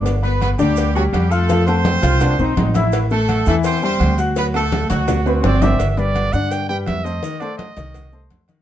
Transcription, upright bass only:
\new Staff \with { instrumentName = "Upright bass" } { \clef bass \time 4/4 \key g \major \tempo 4 = 167 g,,4. d,4. f,4~ | f,4. c,4 b,,8 a,,4~ | a,,4. e,4. d,4~ | d,4. d,4. g,,4 |
g,,4. g,4. f,4 | r4. c,4. f,4 | }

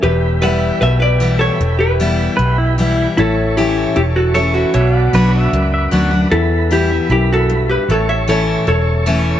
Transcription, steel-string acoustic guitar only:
\new Staff \with { instrumentName = "Steel-string acoustic guitar" } { \time 4/4 \key e \dorian \tempo 4 = 153 << { r4 <e g b e'>4 r4 <e g b e'>4 | r4 <e g b e'>4 r4 <e g b e'>4 | r4 <e a cis' e'>4 r4 <e a cis' e'>4 | r4 <fis b d' fis'>4 r4 <fis b d' fis'>8 <d' fis'>8 |
r4 <e g b e'>8 <b e'>8 r2 | r4 <e a cis' e'>4 r4 <e a cis' e'>4 | } \\ { e,2 b,2 | e,2 b,2 | a,2 e,2 | b,2 fis,2 |
e,2 fis,4 g,4 | a,2 e,2 | } >> }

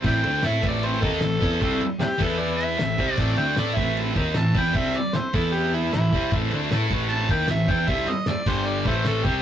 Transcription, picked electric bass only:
\new Staff \with { instrumentName = "Picked electric bass" } { \clef bass \time 4/4 \key a \minor \tempo 4 = 153 a,,8 d,8 a,8 a,,4 dis,8 a,,8 e,8 | c,8 r4 e,4. a,,8 c,8 | a,,8 d,8 a,8 a,,4 dis,8 a,,8 e,8 | c,8 r4 e,4. a,,8 c,8 |
a,,8 d,8 a,8 a,,4 dis,8 a,,8 e,8 | c,8 r4 g,,4 a,,4 c,8 | }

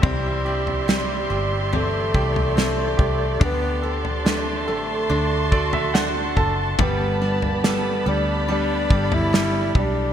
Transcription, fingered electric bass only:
\new Staff \with { instrumentName = "Fingered electric bass" } { \clef bass \time 4/4 \key g \major \tempo 4 = 71 c,4. g,,4 c,4 c,8 | d,4. a,,8 d,4. fis,,8 | g,,4. d,4 g,,4 b,,8 | }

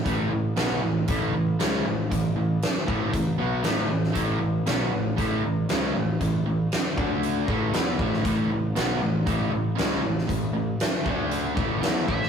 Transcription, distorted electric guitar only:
\new Staff \with { instrumentName = "Distorted electric guitar" } { \clef bass \time 4/4 \key a \major \tempo 4 = 117 <a, e a>8 <a, e>8 <b, fis b>8 <a, e>8 <a, e a>8 <a, e>8 <cis gis cis'>8 <a, e>8 | <a, e>8 <a, e>8 r8 <a, e a>8 <a, e>8 <b, fis b>8 <a, e a>8 <a, e>8 | <a, e a>8 <a, e>8 <b, fis b>8 <a, e>8 <a, e a>8 <a, e>8 <cis gis cis'>8 <a, e>8 | <a, e>8 <a, e>8 r8 <d a d'>4 <a, e a>8 <e b e'>8 <a, e a>8 |
<a, e a>8 <a, e>8 <b, fis b>8 <a, e>8 <a, e a>8 <a, e>8 <cis gis cis'>8 <a, e>8 | <a, e>8 <a, e>8 r8 <d a d'>4 <a, e a>8 <e b e'>8 <a, e a>8 | }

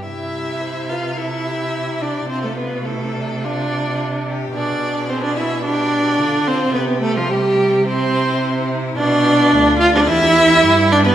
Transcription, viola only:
\new Staff \with { instrumentName = "Viola" } { \time 4/4 \key c \major \tempo 4 = 108 e'4. f'8 e'4. d'8 | c'16 a16 b8 a4 d'4. r8 | d'4 c'16 d'16 e'8 d'4. c'8 | b8 a16 f16 g4 c'4. r8 |
d'4. f'16 d'16 e'4. d'16 b16 | }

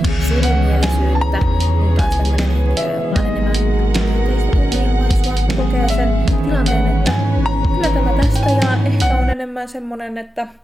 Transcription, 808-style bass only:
\new Staff \with { instrumentName = "808-style bass" } { \clef bass \time 4/4 \key cis \dorian \tempo 4 = 77 cis,4.~ cis,16 e,8. cis,4 r8 | gis,,4.~ gis,,16 gis,,8. gis,,4. | gis,,4 gis,16. gis,,16. gis,,8. gis,4 b,,8 | }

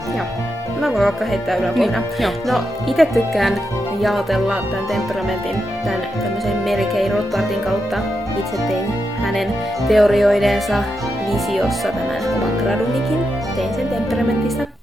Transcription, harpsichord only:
<<
  \new Staff \with { instrumentName = "Harpsichord" } { \time 4/4 \key f \major \tempo 4 = 98 <bes d' f'>1 | <c' g' c''>1 | <c' f' c''>1 | <ees' f' c''>2 <d' f' bes'>2 |
<c' g'>2 <c' e' g'>2 | <c' f' a'>2 <bes d' bes'>2 | }
  \new Staff \with { instrumentName = "Harpsichord" } { \clef bass \time 4/4 \key f \major bes,8 bes,8 bes,8 bes,8 bes,8 bes,8 bes,8 bes,8 | bes,8 bes,8 bes,8 bes,8 bes,8 bes,8 bes,8 bes,8 | a,8 a,8 a,8 a,8 a,8 a,8 a,8 a,8 | a,8 a,8 a,8 a,8 bes,8 bes,8 bes,8 bes,8 |
c8 c8 c8 c8 bes,8 bes,8 bes,8 bes,8 | a,4 c4 g,4 d,4 | }
>>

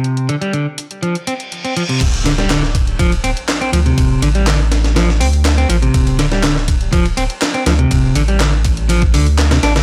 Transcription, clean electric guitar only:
\new Staff \with { instrumentName = "Clean electric guitar" } { \clef bass \time 4/4 \key d \minor \tempo 4 = 122 c8 d16 g16 d16 r8. f16 r16 c'16 r8 c'16 f16 c16 | r8 d16 g16 d16 r8. f16 r16 c'16 r8 c'16 f16 c16~ | c8 d16 g16 d16 r8. f16 r16 c'16 r8 c'16 f16 c16~ | c8 d16 g16 d16 r8. f16 r16 c'16 r8 c'16 f16 c16~ |
c8 d16 g16 d16 r8. f16 r16 d16 r8 c16 d'16 d16 | }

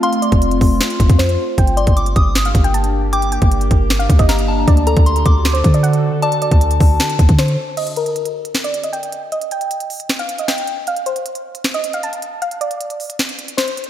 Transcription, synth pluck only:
\new Staff \with { instrumentName = "Synth pluck" } { \time 4/4 \key d \phrygian \tempo 4 = 155 f''8 d''2~ d''8 c''4 | g''8 d''4.~ d''16 f''8 g''16 a''8 r8 | g''8 g''4.~ g''16 f''8 ees''16 f''8 r8 | d''8 a'4.~ a'16 c''8 d''16 fis''8 r8 |
d''8 d''2~ d''8 c''4 | ees''8 bes'4.~ bes'16 d''8 ees''16 g''8 r8 | ees''8 g''4.~ g''16 f''8 ees''16 g''8 r8 | f''8 c''4.~ c''16 ees''8 f''16 a''8 r8 |
f''8 d''2~ d''8 c''4 | }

